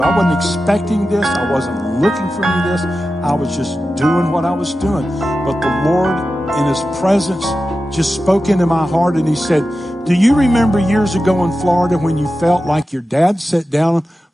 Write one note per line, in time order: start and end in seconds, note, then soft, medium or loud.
0.03 2.38 F2 soft
0.03 1.19 F5 medium
0.03 1.19 A#5 medium
0.03 1.19 C#6 medium
0.03 1.22 F6 medium
0.25 0.56 D#4 soft
0.44 0.64 F4 soft
0.65 0.96 D#4 soft
0.84 1.15 G#3 soft
1.05 1.36 D#4 soft
1.23 1.55 C4 soft
1.23 1.99 G#5 medium
1.23 1.99 C#6 medium
1.23 1.99 F6 medium
1.23 2.02 G#6 medium
1.43 1.63 A#3 soft
1.64 1.95 C4 soft
1.84 2.15 D#4 soft
2.03 2.35 C4 soft
2.03 2.41 A#5 medium
2.03 2.40 D#6 medium
2.03 2.41 G6 medium
2.03 2.42 A#6 medium
2.24 2.43 D#4 soft
2.43 4.80 F2 soft
2.43 3.99 G#5 medium
2.43 4.00 C#6 medium
2.43 4.00 F6 medium
2.43 4.03 G#6 medium
2.63 2.94 D#4 soft
2.83 3.02 F4 soft
3.03 3.34 D#4 soft
3.24 3.55 A#3 soft
3.44 3.75 D#4 soft
3.63 3.95 C#4 soft
3.83 4.03 C4 soft
4.01 4.34 C#4 soft
4.01 4.78 F#5 medium
4.01 4.78 C6 medium
4.01 4.78 D#6 medium
4.01 4.82 F#6 medium
4.22 4.54 D#4 soft
4.42 4.74 C#4 soft
4.62 4.82 D#4 soft
4.81 7.41 D2 soft
5.03 5.36 E4 soft
5.21 5.43 F#4 soft
5.21 5.61 E5 medium
5.21 5.61 A5 soft
5.21 5.61 C6 soft
5.21 5.62 E6 medium
5.43 5.77 E4 soft
5.62 5.98 A3 soft
5.62 6.03 G#5 medium
5.62 6.03 C6 medium
5.62 6.04 E6 medium
5.62 6.06 G#6 medium
5.84 6.19 E4 soft
6.04 6.41 C4 soft
6.04 6.47 F#5 medium
6.04 6.47 B5 soft
6.04 6.47 D6 soft
6.04 6.50 F#6 medium
6.27 6.50 B3 soft
6.48 6.87 C4 soft
6.48 7.41 E5 medium
6.48 7.41 A5 medium
6.48 7.41 C6 medium
6.48 7.44 E6 medium
6.72 7.11 E4 soft
6.97 7.36 C4 soft
7.20 7.45 E4 soft
7.42 10.24 C#2 soft
7.42 9.77 C#5 soft
7.42 9.78 G5 soft
7.42 9.77 A#5 soft
7.42 9.81 C#6 medium
7.71 8.09 F4 soft
7.95 8.19 G4 soft
8.19 8.56 F4 soft
8.42 8.79 F3 soft
8.66 9.03 F4 soft
8.90 9.26 C4 soft
9.12 9.35 A#3 soft
9.36 9.73 C4 soft
9.36 10.25 F5 soft
9.36 10.26 C6 soft
9.42 10.28 F6 soft
9.42 10.30 G#6 soft
9.60 9.97 F4 soft
9.83 10.20 C4 soft
10.06 10.29 F4 soft
10.30 12.83 D#2 soft
10.30 10.65 G#5 soft
10.52 10.87 F#5 soft
10.59 11.06 A#2 soft
10.74 11.09 C#5 soft
10.89 11.35 G#3 soft
10.96 11.31 G#5 soft
11.17 11.64 C#4 soft
11.17 11.39 A#5 soft
11.38 11.74 G#5 soft
11.61 11.96 F#5 soft
11.82 12.17 G#5 soft
12.04 12.38 G#4 soft
12.25 12.59 G#5 soft
12.47 12.80 F#5 soft
12.67 12.83 G#5 soft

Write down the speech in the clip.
I wasn't expecting this. I wasn't looking for any of this. I was just doing what I was doing. But the Lord, in His presence, just spoke into my heart and He said, Do you remember years ago in Florida when you felt like your dad sat down